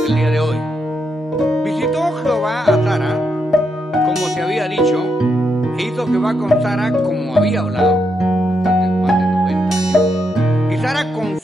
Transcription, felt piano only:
0, 0, Header, 1, 2, 480
1, 0, Start_track
1, 0, Key_signature, -6, "minor"
1, 0, Tempo, 857143
1, 47, Time_signature, 6, 3, 24, 8
1, 6377, End_track
2, 0, Start_track
2, 0, Title_t, "Felt piano"
2, 0, Program_c, 0, 0
2, 0, Note_on_c, 0, 63, 52
2, 0, Note_on_c, 0, 70, 73
2, 740, Note_on_c, 0, 71, 45
2, 752, Note_off_c, 0, 70, 0
2, 759, Note_off_c, 0, 63, 0
2, 774, Note_off_c, 0, 71, 0
2, 785, Note_on_c, 0, 73, 61
2, 1020, Note_on_c, 0, 71, 62
2, 1024, Note_off_c, 0, 73, 0
2, 1238, Note_off_c, 0, 71, 0
2, 1259, Note_on_c, 0, 73, 63
2, 1498, Note_on_c, 0, 75, 72
2, 1500, Note_off_c, 0, 73, 0
2, 1505, Note_on_c, 0, 66, 53
2, 1970, Note_off_c, 0, 75, 0
2, 1978, Note_on_c, 0, 75, 67
2, 2189, Note_off_c, 0, 66, 0
2, 2203, Note_on_c, 0, 78, 73
2, 2217, Note_off_c, 0, 75, 0
2, 2658, Note_off_c, 0, 78, 0
2, 2676, Note_on_c, 0, 71, 77
2, 2685, Note_on_c, 0, 63, 51
2, 3611, Note_off_c, 0, 71, 0
2, 3616, Note_off_c, 0, 63, 0
2, 3645, Note_on_c, 0, 75, 77
2, 3887, Note_off_c, 0, 75, 0
2, 3887, Note_on_c, 0, 73, 71
2, 4123, Note_on_c, 0, 75, 67
2, 4128, Note_off_c, 0, 73, 0
2, 4361, Note_on_c, 0, 78, 73
2, 4366, Note_off_c, 0, 75, 0
2, 4370, Note_on_c, 0, 70, 56
2, 4817, Note_off_c, 0, 78, 0
2, 4847, Note_on_c, 0, 78, 74
2, 5062, Note_off_c, 0, 70, 0
2, 5066, Note_off_c, 0, 78, 0
2, 5090, Note_on_c, 0, 80, 83
2, 5569, Note_on_c, 0, 75, 76
2, 5576, Note_on_c, 0, 70, 50
2, 5581, Note_off_c, 0, 80, 0
2, 6377, Note_off_c, 0, 70, 0
2, 6377, Note_off_c, 0, 75, 0
2, 6377, End_track
0, 0, End_of_file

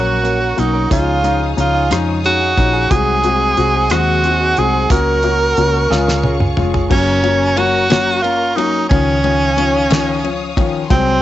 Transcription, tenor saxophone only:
0, 0, Header, 1, 2, 480
1, 0, Start_track
1, 0, Key_signature, 6, "major"
1, 0, Tempo, 665927
1, 654, Time_signature, 6, 3, 24, 8
1, 8083, End_track
2, 0, Start_track
2, 0, Title_t, "Tenor saxophone"
2, 0, Program_c, 0, 66
2, 0, Note_on_c, 0, 66, 81
2, 427, Note_on_c, 0, 63, 74
2, 438, Note_off_c, 0, 66, 0
2, 661, Note_off_c, 0, 63, 0
2, 667, Note_on_c, 0, 65, 84
2, 1113, Note_off_c, 0, 65, 0
2, 1155, Note_on_c, 0, 65, 80
2, 1412, Note_off_c, 0, 65, 0
2, 1625, Note_on_c, 0, 66, 98
2, 2095, Note_on_c, 0, 68, 96
2, 2106, Note_off_c, 0, 66, 0
2, 2816, Note_on_c, 0, 66, 96
2, 2827, Note_off_c, 0, 68, 0
2, 3305, Note_on_c, 0, 68, 100
2, 3316, Note_off_c, 0, 66, 0
2, 3538, Note_off_c, 0, 68, 0
2, 3542, Note_on_c, 0, 70, 104
2, 4711, Note_off_c, 0, 70, 0
2, 4984, Note_on_c, 0, 61, 86
2, 5460, Note_on_c, 0, 66, 100
2, 5471, Note_off_c, 0, 61, 0
2, 5928, Note_on_c, 0, 65, 102
2, 5939, Note_off_c, 0, 66, 0
2, 6172, Note_on_c, 0, 63, 91
2, 6183, Note_off_c, 0, 65, 0
2, 6407, Note_off_c, 0, 63, 0
2, 6412, Note_on_c, 0, 61, 90
2, 7584, Note_off_c, 0, 61, 0
2, 7866, Note_on_c, 0, 60, 97
2, 8083, Note_off_c, 0, 60, 0
2, 8083, End_track
0, 0, End_of_file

